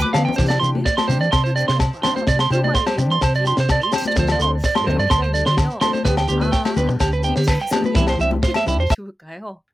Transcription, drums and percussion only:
0.04 high conga
0.14 snare, low conga, low agogo, shekere
0.28 low conga
0.38 kick, snare, shekere
0.50 snare, low agogo, shekere
0.63 shekere
0.75 high conga
0.86 kick, snare, shekere
0.98 snare, high conga, low agogo, shekere
1.10 low conga, shekere
1.22 shekere
1.32 kick, snare, low agogo, shekere
1.46 shekere
1.57 shekere
1.68 snare, shekere
1.79 kick, snare, low agogo, shekere
1.93 shekere
2.03 snare, high conga, low conga, low agogo, shekere
2.17 high conga, shekere
2.27 kick, snare, shekere
2.39 snare, low agogo, shekere
2.52 shekere
2.64 high conga
2.74 kick, snare, shekere
2.87 snare, high conga, low agogo, shekere
2.99 low conga, shekere
3.11 shekere
3.21 kick, snare, low agogo, shekere
3.35 shekere
3.46 shekere
3.57 snare, shekere
3.69 kick, snare, low agogo, shekere
3.81 shekere
3.92 snare, high conga, low conga, low agogo, shekere
4.05 high conga, shekere
4.16 kick, snare, shekere
4.28 snare, low agogo, shekere
4.40 snare, shekere
4.64 kick, snare, shekere
4.75 snare, high conga, low agogo, shekere
4.88 low conga
4.99 shekere
5.10 kick, snare, low agogo, shekere
5.23 shekere
5.35 shekere
5.46 snare
5.57 kick, snare, low agogo, shekere
5.70 shekere
5.81 snare, high conga, low conga, low agogo, shekere
5.94 high conga, shekere
6.05 kick, snare, shekere
6.17 snare, low agogo, shekere
6.28 shekere
6.41 high conga, shekere
6.53 kick, snare, shekere
6.65 snare, high conga, low agogo, shekere
6.76 high conga, low conga, shekere
6.89 low conga, shekere
7.00 kick, snare, low agogo, shekere
7.12 shekere
7.23 shekere
7.36 snare, shekere
7.47 kick, snare, low agogo, shekere
7.60 shekere
7.71 snare, high conga, low conga, low agogo, shekere
7.84 high conga, shekere
7.95 kick, snare, shekere
8.07 snare, low agogo, shekere
8.20 shekere
8.31 high conga
8.43 kick, snare, shekere
8.54 snare, high conga, low agogo, shekere
8.67 low conga, shekere
8.80 shekere
8.90 kick, snare, low agogo, shekere

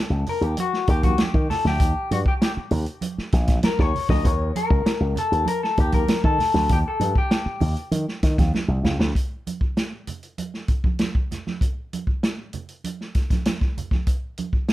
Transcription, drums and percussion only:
0.26 open hi-hat, muted conga, low conga
0.42 closed hi-hat
0.57 closed hi-hat, muted conga, high conga
0.73 snare
0.87 kick, closed hi-hat
1.03 kick, closed hi-hat, high conga
1.18 snare, closed hi-hat, muted conga, high conga
1.34 kick
1.50 snare, open hi-hat, muted conga, low conga
1.65 snare, high conga
1.80 kick, closed hi-hat
2.11 closed hi-hat, muted conga, high conga
2.26 kick
2.42 snare, closed hi-hat, muted conga
2.71 open hi-hat, muted conga, low conga
2.86 closed hi-hat
3.01 closed hi-hat, high conga
3.18 snare
3.32 kick, snare, closed hi-hat
3.47 kick, snare, closed hi-hat, high conga
3.63 snare, closed hi-hat, high conga
3.79 kick, snare
3.94 open hi-hat, low conga
4.09 kick, snare, high conga
4.25 kick, closed hi-hat
4.55 closed hi-hat, high conga
4.70 kick
4.86 snare, closed hi-hat, muted conga
5.16 closed hi-hat, low conga
5.33 closed hi-hat
5.45 closed hi-hat, muted conga, high conga
5.64 snare
5.77 kick, closed hi-hat, muted conga
5.92 kick, closed hi-hat, high conga
6.08 snare, closed hi-hat, muted conga, high conga
6.24 kick
6.39 snare, open hi-hat, muted conga, low conga
6.54 snare, high conga
6.69 kick, closed hi-hat, muted conga, low conga
7.00 closed hi-hat, muted conga, high conga
7.15 kick
7.31 snare, closed hi-hat, muted conga
7.60 open hi-hat, low conga
7.77 closed hi-hat
7.92 closed hi-hat, high conga
8.08 snare
8.23 kick, snare, closed hi-hat, muted conga
8.38 kick, snare, closed hi-hat, high conga
8.54 snare, high conga
8.85 snare, high conga, low conga
9.00 snare, high conga
9.15 kick, closed hi-hat, muted conga
9.47 closed hi-hat, muted conga, high conga
9.61 kick
9.77 snare, closed hi-hat, muted conga
10.07 closed hi-hat, muted conga, low conga
10.23 closed hi-hat
10.38 closed hi-hat, muted conga, high conga
10.54 snare
10.68 kick, closed hi-hat, muted conga
10.84 kick, high conga
10.99 snare, closed hi-hat, muted conga, high conga
11.15 kick
11.31 snare, closed hi-hat, muted conga, low conga
11.47 snare, high conga
11.61 kick, closed hi-hat, muted conga
11.93 closed hi-hat, high conga
12.07 kick
12.23 snare, closed hi-hat
12.53 closed hi-hat, muted conga, low conga
12.69 closed hi-hat
12.84 closed hi-hat, high conga
13.01 snare
13.15 kick, snare, closed hi-hat
13.30 kick, snare, closed hi-hat, high conga
13.45 snare, closed hi-hat, muted conga, high conga
13.61 kick, snare
13.77 closed hi-hat, muted conga, low conga
13.91 kick, snare, high conga
14.07 kick, closed hi-hat, muted conga
14.38 closed hi-hat, muted conga, high conga
14.53 kick
14.69 snare, closed hi-hat, muted conga

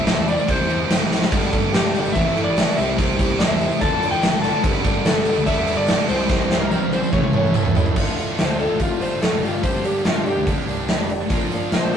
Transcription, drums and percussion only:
0.07 snare, tambourine, crash
0.17 tambourine
0.28 tambourine, crash
0.38 tambourine
0.48 kick, tambourine, crash
0.60 tambourine
0.69 tambourine, crash
0.81 tambourine
0.90 snare, tambourine, crash
1.11 snare, tambourine
1.22 snare
1.32 kick, crash
1.53 kick, crash
1.74 snare, tambourine, crash
1.95 tambourine, crash
2.05 tambourine
2.16 kick, crash
2.37 tambourine, crash
2.57 snare, tambourine, crash
2.78 tambourine, crash
2.98 kick, crash
3.19 kick, tambourine, crash
3.40 snare, tambourine, crash
3.61 tambourine, crash
3.71 tambourine
3.81 kick, crash
4.02 tambourine, crash
4.22 snare, tambourine, crash
4.43 snare, tambourine, crash
4.64 kick, crash
4.84 kick, tambourine, crash
5.05 snare, tambourine, crash
5.25 tambourine, crash
5.36 tambourine
5.47 kick, crash
5.67 tambourine, crash
5.87 snare, tambourine, crash
6.09 tambourine, crash
6.30 kick, snare, tambourine
6.40 tambourine
6.50 snare, tambourine
6.62 tambourine
6.71 high tom, tambourine
6.82 tambourine
6.92 high tom, tambourine
7.03 tambourine
7.12 kick, mid tom
7.23 mid tom
7.33 mid tom
7.44 mid tom, tambourine
7.54 mid tom, tambourine
7.65 floor tom
7.75 floor tom, tambourine
7.86 floor tom
7.96 kick, crash
8.18 open hi-hat
8.38 snare, open hi-hat
8.60 open hi-hat
8.80 kick, open hi-hat
9.01 open hi-hat
9.22 snare, open hi-hat
9.43 open hi-hat
9.63 kick, open hi-hat
9.84 open hi-hat
10.05 snare, open hi-hat
10.26 open hi-hat
10.47 kick, open hi-hat
10.68 open hi-hat
10.89 snare, open hi-hat
11.10 open hi-hat
11.30 kick, open hi-hat
11.51 open hi-hat
11.72 snare, open hi-hat
11.93 open hi-hat

